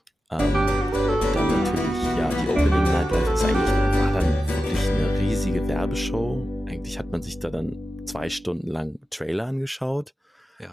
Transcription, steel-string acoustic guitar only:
0.39 0.57 D3 medium
0.39 0.58 F#3 medium
0.39 0.58 B3 medium
0.39 0.58 D4 medium
0.39 0.58 G4 medium
0.67 0.77 D3 medium
0.67 0.77 F#3 medium
0.67 0.77 B3 medium
0.67 0.77 D4 medium
0.67 0.78 G4 medium
0.94 1.12 D3 medium
0.94 1.12 F#3 medium
0.94 1.13 B3 medium
0.94 1.13 D4 medium
0.94 1.13 G4 medium
1.21 1.31 D3 medium
1.21 1.32 F#3 medium
1.21 1.32 B3 medium
1.21 1.32 D4 medium
1.21 1.32 G4 medium
1.37 1.49 B3 soft
1.37 1.48 D4 soft
1.37 1.48 G4 soft
1.49 1.67 E3 medium
1.49 1.67 G3 medium
1.49 1.67 B3 medium
1.49 1.68 F#4 medium
1.76 1.86 E3 medium
1.76 1.86 G3 medium
1.76 1.87 B3 medium
1.76 1.87 F#4 medium
2.04 2.22 E3 medium
2.04 2.22 G3 medium
2.04 2.22 B3 medium
2.04 2.23 F#4 medium
2.30 2.41 E3 medium
2.30 2.41 G3 medium
2.30 2.41 B3 medium
2.30 2.41 F#4 medium
2.47 2.58 G3 soft
2.47 2.58 B3 soft
2.47 2.57 F#4 soft
2.58 2.76 D3 medium
2.58 2.76 A3 medium
2.58 2.77 C4 medium
2.58 2.77 F#4 medium
2.58 2.77 A4 medium
2.85 2.95 D3 medium
2.85 2.95 A3 medium
2.85 2.96 C4 medium
2.85 2.96 F#4 medium
2.85 2.96 A4 medium
3.13 3.31 D3 medium
3.13 3.31 A3 medium
3.13 3.31 C4 medium
3.13 3.31 F#4 medium
3.13 3.31 A4 medium
3.40 3.49 D3 medium
3.40 3.50 A3 medium
3.40 3.50 C4 medium
3.40 3.50 F#4 medium
3.40 3.50 A4 medium
3.54 3.66 C4 soft
3.54 3.66 F#4 soft
3.54 3.65 A4 soft
3.67 3.85 D3 medium
3.67 3.85 F#3 medium
3.67 3.85 B3 medium
3.67 3.85 D4 medium
3.67 3.85 G4 medium
3.92 4.03 D3 medium
3.92 4.03 F#3 medium
3.92 4.03 B3 medium
3.92 4.04 D4 medium
3.92 4.04 G4 medium
4.20 4.38 D3 soft
4.20 4.39 F#3 medium
4.20 4.39 B3 medium
4.20 4.39 D4 medium
4.20 4.39 G4 medium
4.48 4.58 D3 medium
4.48 4.58 F#3 medium
4.48 4.58 B3 medium
4.48 4.58 D4 medium
4.48 4.58 G4 medium
4.64 4.75 B3 soft
4.64 4.75 D4 soft
4.64 4.74 G4 soft
4.74 8.29 G2 medium
4.74 8.30 D3 medium
4.74 8.31 B3 medium
4.74 8.32 D4 medium
4.74 8.33 G4 medium

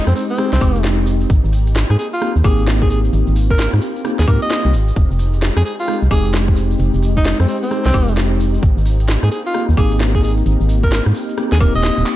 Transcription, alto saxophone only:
0.07 0.12 C4 medium
0.15 0.25 C4 medium
0.30 0.50 C4 medium
0.53 0.84 C4 loud
1.90 1.96 G#4 medium
1.99 2.08 G#4 medium
2.13 2.33 F4 medium
2.45 2.65 G#4 medium
2.82 2.87 G#4 medium
2.90 3.00 G#4 medium
3.51 3.70 A#4 loud
4.19 4.26 G#4 medium
4.28 4.39 A#4 medium
4.42 4.74 D#5 loud
5.57 5.62 G#4 medium
5.65 5.74 G#4 medium
5.80 5.99 F4 medium
6.11 6.32 G#4 medium
7.17 7.36 D#4 loud
7.40 7.45 C4 medium
7.48 7.58 C4 medium
7.63 7.83 C4 medium
7.86 8.17 C4 loud
9.23 9.28 G#4 medium
9.32 9.41 G#4 medium
9.46 9.65 F4 medium
9.77 9.98 G#4 medium
10.15 10.20 G#4 medium
10.23 10.33 G#4 medium
10.83 11.03 A#4 medium
11.52 11.59 G#4 medium
11.61 11.72 A#4 medium
11.75 12.06 D#5 medium

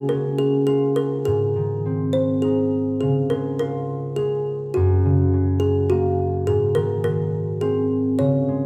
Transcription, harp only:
0.00 1.32 C#3 medium
0.00 1.32 G#3 soft
0.00 2.18 A#3 soft
0.11 1.92 C#4 soft
0.68 3.20 F4 soft
1.27 3.07 G#2 medium
1.56 3.07 D#3 soft
1.86 3.08 C4 soft
2.44 5.14 D#4 soft
3.02 4.81 C#3 soft
3.31 4.17 G#3 soft
3.60 4.82 F4 soft
4.18 4.81 G#3 soft
4.76 6.53 F#2 medium
5.05 6.53 C#3 soft
5.34 6.53 F#3 soft
5.91 8.66 A#3 medium
6.47 8.25 G#2 medium
6.76 8.25 D#3 soft
7.04 8.25 F#3 soft
7.62 8.25 C4 soft
8.19 8.66 C#3 medium
8.48 8.66 G#3 soft

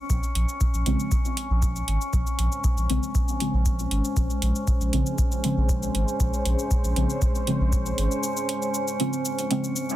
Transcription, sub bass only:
0.10 0.19 A#1 loud
0.35 0.45 A#1 medium
0.74 0.83 A#1 medium
0.86 0.96 A#1 medium
1.50 1.82 A#1 loud
1.88 1.97 G#1 medium
2.13 2.23 A#1 loud
2.39 2.48 A#1 medium
2.77 2.86 A#1 medium
2.90 2.99 A#1 loud
3.54 3.86 A#1 loud
3.91 4.01 G#1 medium
4.17 4.26 A#1 loud
4.42 4.52 A#1 loud
4.81 4.89 A#1 medium
4.93 5.02 A#1 loud
5.57 5.89 A#1 loud
5.95 6.04 G#1 medium
6.20 6.30 A#1 loud
6.46 6.55 A#1 medium
6.84 6.93 A#1 medium
6.96 7.06 A#1 medium
7.61 7.92 A#1 loud
7.98 8.07 G#1 medium

